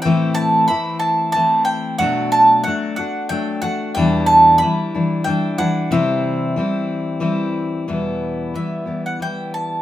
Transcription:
X:1
M:3/4
L:1/16
Q:1/4=92
K:Em
V:1 name="Mandolin"
g2 a2 b2 a2 a2 g2 | f2 a2 f2 f2 g2 f2 | g2 a2 b4 g2 f2 | e8- e2 z2 |
z4 e3 f g2 a2 |]
V:2 name="Steel-string acoustic guitar"
[A,,E,A,CE]4 [E,A,CE]4 [E,A,CE]4 | [B,,F,A,DF]4 [F,A,DF]2 [A,DF]2 [F,A,D]2 [A,DF]2 | [E,,B,,E,G,DE]4 [E,G,DE]2 [E,G,DE]2 [E,G,DE]2 [E,G,DE]2 | [C,E,G,CE]4 [E,G,CE]4 [E,G,CE]4 |
[E,,B,,E,G,B,E]4 [E,G,B,E]2 [E,G,B,E]2 [E,G,B,E]4 |]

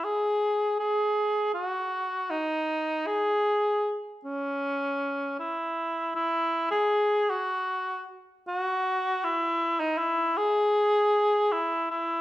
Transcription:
X:1
M:4/4
L:1/16
Q:1/4=78
K:G#phr
V:1 name="Cor anglais"
G4 G4 F4 D4 | G4- G z C6 E4 | E3 G3 F4 z2 F4 | E3 D E2 G6 E2 E2 |]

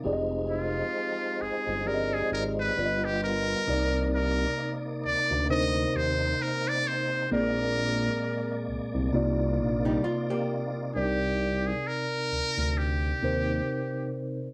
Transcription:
X:1
M:4/4
L:1/16
Q:"Swing 16ths" 1/4=66
K:Cm
V:1 name="Muted trumpet"
z2 F4 A2 B A B =B2 G _B2- | B2 B3 z d2 e2 c2 B d c2 | B6 z8 z2 | G3 A B4 G6 z2 |]
V:2 name="Hollow-body jazz guitar"
z16 | z16 | z8 z3 [G,E] F [B,G]3 | z16 |]
V:3 name="Tine electric piano"
[F,CGAde]6 z2 [F,CGAde]4 [D,G,F=Bde]4 | [C,CEBd]6 z2 [C,CEBc]6 z2 | [B,,B,CAd]6 z2 [C,B,EFd]6 z2 | [C,CDEBd]6 z4 [C,CEBc]4- [C,CEBc] z |]
V:4 name="Tonewheel organ"
E12 =B,4 | d8 C8 | B,8 E8 | z16 |]
V:5 name="Tonewheel organ"
[F,A,C]12 [G,F]4 | [C,B,E]16 | [A,d]8 [C,B,F]8 | z16 |]
V:6 name="Analog synth bass" clef=bass
F,,,4 z2 G,,, G,,,3 A,,,2 G,,,4 | C,,4 z2 D,, D,,3 E,,2 z4 | B,,,4 z2 C,, C,, C,,2 B,,,2 z4 | C,,4 z2 D,, D,,3 E,,2 z4 |]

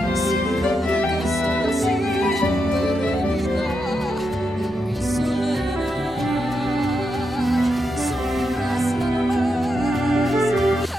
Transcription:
X:1
M:3/4
L:1/16
Q:1/4=150
K:G
V:1 name="Violin"
c6 d2 e2 g2 | e6 f2 g2 b2 | d6 e f d2 c2 | B4 A6 z2 |
d4 g4 e2 f2 | g2 a6 g4 | g2 e2 f8 | e2 g6 f4 |
[K:Gmix] f12 |]
V:2 name="Viola"
G4 A4 G4 | B4 A4 G4 | F4 A4 G4 | F8- F2 z2 |
B,6 F2 E4 | D4 D6 z2 | B,6 D2 C4 | B,4 B,6 z2 |
[K:Gmix] D6 A2 G4 |]
V:3 name="Cello"
G,8 G,4 | A,8 A,4 | A,8 G,4 | F,4 F,6 z2 |
B,6 F2 E4 | D4 D6 z2 | B,6 D2 C4 | B,4 B,6 z2 |
[K:Gmix] D6 A2 G4 |]
V:4 name="Grand piano" clef=bass
E,,2 G,2 C2 G2 G,2 E,2 | E,,2 G,2 ^C2 A2 G,2 E,2 | F,,2 A,2 D2 A2 E,,2 [Ec]2 | D,,2 A,2 F2 d2 A,2 A,,2 |
G,,2 D,2 [G,Gd]2 G,2 [G,Gd]2 D,2 | B,,,2 B,,2 [G,Gd]2 G,2 [G,Gd]2 B,,2 | E,,2 B,,2 [G,Ge]2 G,2 [G,Ge]2 B,,2 | G,,2 E,2 [G,Ee]2 G,2 [G,Ee]2 E,2 |
[K:Gmix] B,,,2 B,,2 [G,Fd]2 G,2 [G,Fd]2 B,,2 |]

